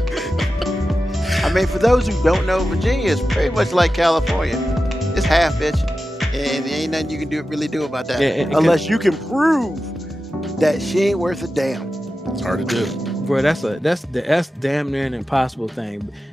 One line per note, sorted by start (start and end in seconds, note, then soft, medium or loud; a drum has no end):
0.00 0.63 G3 medium
0.00 2.79 G3 medium
0.00 0.63 D4 medium
0.00 2.79 D4 medium
0.00 2.79 E4 medium
0.00 0.63 F#4 medium
0.00 0.43 B4 medium
0.00 2.80 E5 medium
0.00 2.79 B5 medium
0.07 finger snap medium
0.17 open hi-hat loud
0.17 shaker medium
0.31 0.38 E2 medium
0.31 shaker soft
0.41 0.89 D5 loud
0.41 kick loud
0.41 clap loud
0.41 shaker medium
0.56 0.62 B1 loud
0.66 0.87 G3 medium
0.66 0.87 D4 medium
0.66 0.87 F#4 loud
0.66 open hi-hat medium
0.66 shaker medium
0.80 0.87 D2 medium
0.80 shaker soft
0.90 2.57 G3 medium
0.90 2.57 D4 medium
0.90 2.57 F#4 medium
0.90 1.16 D5 loud
0.90 kick loud
0.90 shaker soft
1.14 1.24 D2 medium
1.14 1.64 E5 loud
1.14 open hi-hat loud
1.14 shaker loud
1.28 1.57 E2 loud
1.28 shaker soft
1.38 kick loud
1.38 clap loud
1.38 shaker medium
1.62 1.72 E1 loud
1.62 1.88 D5 loud
1.62 kick medium
1.62 open hi-hat medium
1.62 shaker medium
1.77 shaker soft
1.86 1.96 E1 loud
1.86 2.10 B4 loud
1.86 kick loud
1.86 shaker soft
2.01 2.08 E2 loud
2.01 finger snap medium
2.10 2.42 B1 medium
2.10 2.56 B4 medium
2.10 open hi-hat loud
2.10 shaker medium
2.25 shaker soft
2.34 kick loud
2.34 clap loud
2.34 shaker soft
2.59 2.69 E1 medium
2.59 2.81 G3 medium
2.59 2.81 D4 medium
2.59 2.81 F#4 loud
2.59 open hi-hat medium
2.59 shaker medium
2.73 2.80 E2 loud
2.73 shaker soft
2.83 2.93 A1 medium
2.83 4.50 B3 medium
2.83 4.50 C4 medium
2.83 4.50 G4 medium
2.83 6.67 G4 medium
2.83 6.67 A4 medium
2.83 6.67 B4 medium
2.83 3.76 B4 loud
2.83 4.75 E5 medium
2.83 kick loud
2.83 shaker soft
3.08 3.17 G2 loud
3.08 open hi-hat loud
3.08 shaker medium
3.22 3.51 A1 loud
3.22 shaker soft
3.31 kick loud
3.31 clap loud
3.31 shaker soft
3.56 3.66 A2 medium
3.56 open hi-hat medium
3.56 shaker medium
3.71 shaker soft
3.80 4.30 B4 loud
3.80 kick loud
3.80 shaker medium
3.94 finger snap medium
4.04 open hi-hat loud
4.04 shaker medium
4.19 4.25 A1 medium
4.19 shaker soft
4.28 4.55 D5 loud
4.28 kick loud
4.28 clap loud
4.28 shaker medium
4.43 4.49 E2 medium
4.53 4.75 B3 medium
4.53 4.75 C4 medium
4.53 4.75 G4 loud
4.53 6.22 E5 loud
4.53 open hi-hat medium
4.53 shaker medium
4.67 4.74 G1 medium
4.67 shaker soft
4.77 6.44 B3 medium
4.77 6.44 C4 medium
4.77 6.44 G4 medium
4.77 6.69 D5 medium
4.77 kick loud
4.77 shaker soft
4.91 finger snap medium
4.91 shaker soft
5.01 5.11 G2 loud
5.01 open hi-hat loud
5.01 shaker medium
5.15 5.44 A1 loud
5.15 shaker soft
5.25 kick loud
5.25 clap loud
5.25 shaker medium
5.49 5.59 A2 loud
5.49 kick medium
5.49 open hi-hat medium
5.49 shaker medium
5.64 shaker soft
5.73 5.83 D2 medium
5.73 kick loud
5.73 shaker soft
5.88 finger snap medium
5.88 shaker soft
5.98 open hi-hat loud
5.98 shaker medium
6.12 shaker soft
6.21 kick loud
6.21 clap loud
6.21 shaker soft
6.46 6.68 B3 medium
6.46 6.68 C4 medium
6.46 6.68 G4 loud
6.46 open hi-hat medium
6.46 shaker medium
6.61 shaker soft
6.70 8.37 E2 medium
6.70 8.37 G3 medium
6.70 13.79 G3 medium
6.70 8.37 D4 medium
6.70 10.54 D4 medium
6.70 10.54 E4 medium
6.70 8.37 F#4 medium
6.70 10.54 B4 medium
6.70 8.62 E5 medium
6.70 shaker medium
6.85 shaker soft
7.09 shaker medium
7.19 shaker medium
7.33 shaker soft
7.57 shaker medium
7.67 shaker medium
7.82 shaker soft
8.05 shaker medium
8.16 shaker medium
8.30 shaker soft
8.40 8.62 E2 medium
8.40 8.62 G3 medium
8.40 8.62 D4 medium
8.40 8.62 F#4 loud
8.54 shaker medium
8.64 10.31 E2 medium
8.64 10.31 G3 medium
8.64 10.31 D4 medium
8.64 10.31 F#4 medium
8.64 10.56 F#5 medium
8.64 shaker medium
8.79 shaker soft
9.02 shaker medium
9.13 shaker medium
9.26 shaker soft
9.52 shaker medium
9.61 shaker medium
9.75 shaker soft
10.00 shaker medium
10.09 shaker medium
10.23 shaker soft
10.33 10.55 E2 medium
10.33 10.55 G3 medium
10.33 10.55 D4 medium
10.33 10.55 F#4 loud
10.48 shaker medium
10.57 12.24 A2 medium
10.57 12.24 G3 medium
10.57 12.25 B3 medium
10.57 12.25 C4 medium
10.57 12.25 E4 medium
10.57 13.79 A4 medium
10.57 13.79 E5 medium
10.57 13.79 B5 medium
10.57 shaker medium
10.72 shaker soft
10.96 shaker medium
11.06 shaker medium
11.20 shaker soft
11.45 shaker medium
11.54 shaker medium
11.69 shaker soft
11.93 shaker medium
12.02 shaker medium
12.18 shaker soft
12.27 12.49 A2 medium
12.27 12.49 G3 medium
12.27 12.49 B3 medium
12.27 12.49 C4 medium
12.27 12.49 E4 loud
12.41 shaker medium
12.51 13.79 A2 medium
12.51 13.79 G3 medium
12.51 13.79 B3 medium
12.51 13.79 C4 medium
12.51 13.79 E4 medium
12.51 shaker medium
12.65 shaker soft
12.89 shaker medium
12.99 shaker medium
13.15 shaker soft
13.38 shaker medium
13.48 shaker medium
13.62 shaker soft